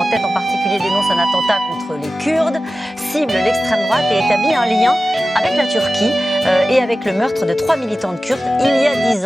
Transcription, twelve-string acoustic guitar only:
Already playing: F#3 G#3 B3 G#4
0.14 F#3 G#3 B3 G#4
0.46 G3 B3 D4 G4
0.77 G2 D3 G3 B3 D4 G4
1.09 G3 B3 D4 G4
1.41 G3 B3 D4 G4
1.72 G3 B3 D4 G4
2.02 G2 D3 G3 B3 D4 G4
2.36 G3 B3 D4 G4
2.66 G3 B3 D4 G4
2.98 G3 B3 D4 G4
3.29 E2 B2 E3 B3 E4 G#4
3.60 E3 B3 E4 G#4
3.91 E2 B2 E3 B3 E4 G#4
4.22 E3 B3 E4 G#4
4.53 F#3 A3 D4 F#4
4.85 A3 D4 F#4
5.17 D3 F#3 A3 D4 F#4
5.48 G3 B3 D4 G4
5.79 G2 D3 G3 B3 D4 G4
6.11 G3 B3 D4 G4
6.41 G2 D3 G3 B3 D4 G4
6.73 G3 B3 D4 G4
7.05 E3 A3 C#4 A4
7.37 A3 C#4 A4
7.67 A2 E3 A3 C#4 A4
7.99 A3 C#4 A4
8.31 E2 B2 E3 G#3 B3 G#4
8.62 G#3 B3 G#4
8.93 E2 B2 E3 G#3 B3 G#4

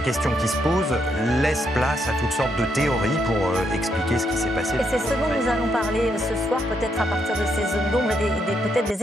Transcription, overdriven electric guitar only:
Already playing: D3 A3 D4 F#4
0.12 A3 D4 F#4
0.50 D3 A3 D4 F#4
1.63 D3 A3 D4 F#4
2.02 D3 A3 D4 F#4
2.40 A3 D4 F#4
2.78 A2 E3 A3 C#4 E4
3.91 A2 E3 A3 C#4 E4
4.28 E3 A3 C#4 E4
4.66 A3 C#4 E4
5.04 A2 E3 A3 C#4 E4
6.19 A2 E3 A3 C#4 E4
6.57 E3 A3 C#4 E4
6.95 A3 C#4 E4
7.32 D3 A3 D4 F#4
8.46 D3 A3 D4 F#4
8.84 D3 A3 D4 F#4

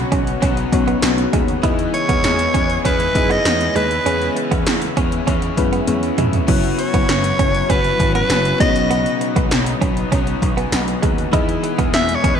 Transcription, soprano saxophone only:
1.94 C#5
2.85 B4
3.31 D#5
3.76 B4
6.79 C#5
7.70 B4
8.15 B4
8.60 D#5
11.94 E5
12.15 C#5
12.35 B4

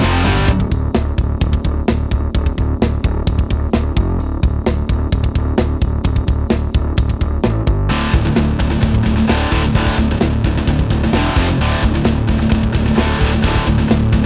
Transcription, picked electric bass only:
0.03 F1
0.26 G1
0.49 D1
0.72 D1
0.96 D1
1.19 D1
1.42 D1
1.65 D1
1.90 D1
2.11 D1
2.35 D1
2.58 D1
2.82 D1
3.05 D1
3.27 D1
3.51 D1
3.74 D1
3.97 F1
4.20 D1
4.43 D1
4.66 D1
4.89 D1
5.13 D1
5.36 D1
5.59 D1
5.82 D1
6.05 D1
6.28 D1
6.51 D1
6.75 D1
6.98 D1
7.22 D1
7.45 A1
7.67 G1
7.91 D1
8.13 D1
8.38 D1
8.60 D1
8.83 D1
9.06 D1
9.30 D1
9.52 D1
9.75 D1
9.99 D1
10.22 D1
10.45 D1
10.68 D1
10.91 D1
11.13 E1
11.36 F1
11.59 D1
11.83 D1
12.04 D1
12.29 D1
12.52 D1
12.75 D1
12.97 D1
13.21 D1
13.44 D1
13.67 D1
13.92 D1
14.13 D1

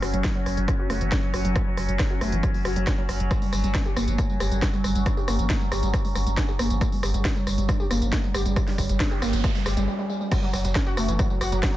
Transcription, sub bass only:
0.02 F#1
0.14 F#1
0.46 F#1
0.57 F#1
0.90 F#1
1.01 F#1
1.34 F#1
1.45 F#1
1.77 F#1
1.89 F#1
2.21 F#1
2.32 F#1
2.65 F#1
2.76 F#1
3.09 F#1
3.20 F#1
3.53 G1
3.64 G1
3.96 G1
4.08 G1
4.40 G1
4.51 G1
4.84 G1
4.95 G1
5.28 G1
5.39 G1
5.72 G1
5.83 G1
6.15 G1
6.27 G1
6.59 G1
6.70 G1
7.03 G1
7.14 G1
7.47 G1
7.58 G1
7.91 G1
8.02 G1
8.34 G1
8.46 G1
8.78 G1
8.89 G1
9.22 G1
9.33 G1
9.66 G1
9.77 G1
10.53 F#1
10.65 F#1
10.97 F#1
11.08 F#1
11.41 F#1
11.52 F#1

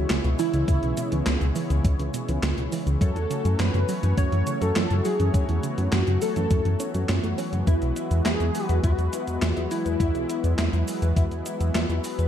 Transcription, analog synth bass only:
0.10 C#2
0.24 C#2
0.53 C#2
0.68 C#2
0.83 B1
1.12 C#2
1.26 C#2
1.41 C#2
1.70 C#2
1.85 C#2
1.99 C#2
2.28 C#2
2.43 C#2
2.57 C#2
2.86 C#2
3.01 F#2
3.15 E2
3.45 F#2
3.59 F#2
3.74 F#2
4.03 F#2
4.18 F#2
4.32 F#2
4.61 F#2
4.76 F#2
4.91 F#2
5.20 F#2
5.34 F#2
5.49 E2
5.78 F#2
5.93 F#2
6.07 F#2
6.36 F#2
6.51 F#2
6.65 F#2
6.94 F#2
7.09 F#2
7.24 F#2
7.53 F#2
7.67 E2
7.82 B1
8.11 E2
8.25 E2
8.40 E2
8.69 E2
8.84 E2
8.98 E2
9.27 E2
9.42 E2
9.57 E2
9.86 E2
10.00 E2
10.15 B1
10.44 E2
10.58 E2
10.73 E2
11.02 E2
11.17 E2
11.31 E2
11.60 E2
11.75 E2
11.89 E2
12.18 E2

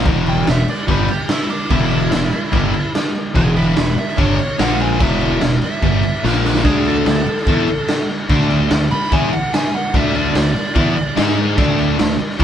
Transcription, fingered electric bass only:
0.06 E1
0.47 E1
0.69 muted fingered electric bass stroke
0.89 G1
1.71 E1
2.13 E1
2.33 muted fingered electric bass stroke
2.53 G1
3.36 E1
3.78 E1
3.98 muted fingered electric bass stroke
4.18 G1
4.60 A#1
5.01 E1
5.42 E1
5.64 muted fingered electric bass stroke
5.83 G1
6.24 A#1
6.65 D2
7.07 D2
7.28 muted fingered electric bass stroke
7.47 E2
8.30 D2
8.71 D2
8.92 muted fingered electric bass stroke
9.12 E2
9.94 D2
10.35 D2
10.57 muted fingered electric bass stroke
10.76 E2
11.18 G#2
11.58 D2
12.00 D2
12.21 muted fingered electric bass stroke

